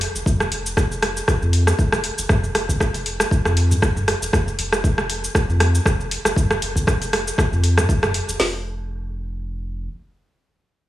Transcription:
0.01 open hi-hat
0.15 F1, shaker
0.26 kick, mid tom, shaker
0.40 cross-stick, shaker
0.51 F1, open hi-hat
0.66 shaker
0.77 kick, cross-stick, shaker
0.91 F1, shaker
1.02 cross-stick, open hi-hat
1.17 shaker
1.28 kick, cross-stick, shaker
1.42 F2, shaker
1.53 open hi-hat
1.67 cross-stick, shaker
1.79 F1, kick, shaker
1.92 cross-stick, shaker
2.04 open hi-hat
2.18 F1, shaker
2.29 kick, cross-stick, mid tom, shaker
2.44 shaker
2.55 F1, cross-stick, open hi-hat
2.69 kick, shaker
2.80 kick, cross-stick, shaker
2.94 F1, open hi-hat, shaker
3.06 open hi-hat
3.20 cross-stick, shaker
3.31 kick, shaker
3.45 F2, cross-stick, shaker
3.57 open hi-hat
3.71 mid tom, shaker
3.82 F1, kick, cross-stick, shaker
3.96 mid tom, shaker
4.08 cross-stick, open hi-hat
4.21 F1, shaker
4.33 kick, cross-stick, mid tom, shaker
4.48 shaker
4.58 F1, open hi-hat
4.73 cross-stick, shaker
4.84 kick, shaker
4.98 F1, cross-stick, shaker
5.10 open hi-hat
5.24 shaker
5.35 kick, cross-stick, shaker
5.49 F2, shaker
5.60 cross-stick, open hi-hat
5.75 shaker
5.85 F1, kick, cross-stick, shaker
6.00 shaker
6.11 open hi-hat
6.24 F1, cross-stick, shaker
6.36 kick, mid tom, shaker
6.51 cross-stick, shaker
6.62 F1, open hi-hat
6.76 kick, shaker
6.87 kick, cross-stick, shaker
7.01 F1, open hi-hat, shaker
7.13 cross-stick, open hi-hat
7.28 shaker
7.38 kick, cross-stick, shaker
7.52 F2, shaker
7.64 open hi-hat
7.78 cross-stick, mid tom, shaker
7.89 F1, kick, shaker
8.03 cross-stick, mid tom, shaker
8.14 open hi-hat
8.28 F1, shaker
8.40 F1, snare, open hi-hat

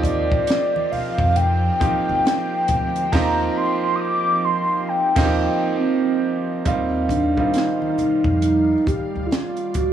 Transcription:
Already playing: D#2 F3 A#3 C4 D#4 F4 G4
0.03 D5, kick, closed hi-hat, high conga
0.32 kick
0.47 snare, closed hi-hat
0.76 high conga
0.92 F5, muted upright bass stroke, open hi-hat, muted conga, low conga
1.18 F2, kick, high conga
1.36 G5, closed hi-hat, muted conga, low conga
1.80 F3 A#3 C4 D#4 G4, muted upright bass stroke, kick, closed hi-hat, muted conga, high conga
2.09 D2
2.25 snare, closed hi-hat, muted conga
2.68 D2, kick, closed hi-hat, muted conga, low conga
2.96 closed hi-hat
3.12 D#2 F3 A#3 C4 D#4 G4 A#5, kick, snare, crash
3.57 C6
3.96 D#6
4.01 D6
4.45 C6
4.89 G5
5.16 D#2 F3 A#3 C4 D#4, kick, snare, crash
5.24 G4
5.77 C4
6.65 D#2 D#3 G3 A#3 C4 D#4 F4 C5 F5, kick, closed hi-hat, muted conga
7.09 D4, kick, closed hi-hat, high conga
7.37 G3 A#3 C4 D#4 F4, kick
7.54 D#4, snare, closed hi-hat
7.82 high conga
7.98 muted upright bass stroke, closed hi-hat, muted conga, low conga
8.24 F2, kick, high conga
8.42 D#4 D5, closed hi-hat, low conga
8.87 G4, muted upright bass stroke, kick, closed hi-hat, muted conga, high conga
9.15 D2
9.26 E4
9.31 F4, snare, closed hi-hat, muted conga
9.57 closed hi-hat
9.74 C#2 F#4, kick, closed hi-hat, low conga

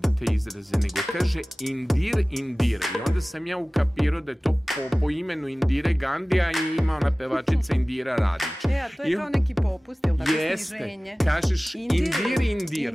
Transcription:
0.04 kick, closed hi-hat
0.27 kick, closed hi-hat
0.50 closed hi-hat
0.74 kick, closed hi-hat
0.82 closed hi-hat
0.89 closed hi-hat
0.97 clap, closed hi-hat
1.09 cross-stick
1.20 kick, closed hi-hat
1.44 closed hi-hat
1.51 closed hi-hat
1.59 closed hi-hat
1.66 closed hi-hat
1.90 kick, closed hi-hat
2.13 kick, closed hi-hat
2.36 closed hi-hat
2.60 kick, open hi-hat
2.83 clap, closed hi-hat
2.95 cross-stick
3.06 kick, closed hi-hat
3.76 kick
3.99 kick
4.46 kick
4.69 clap
4.92 kick
5.62 kick
5.85 kick
6.32 kick
6.55 clap
6.78 kick
7.02 kick
7.48 kick
7.71 kick
8.18 kick
8.41 clap
8.64 kick
9.34 kick
9.57 kick
10.04 kick
10.27 clap
11.20 kick, closed hi-hat
11.43 kick, closed hi-hat
11.67 closed hi-hat
11.90 kick, closed hi-hat
11.98 closed hi-hat
12.06 closed hi-hat
12.13 clap, closed hi-hat
12.25 cross-stick
12.37 kick, closed hi-hat
12.60 closed hi-hat
12.68 closed hi-hat

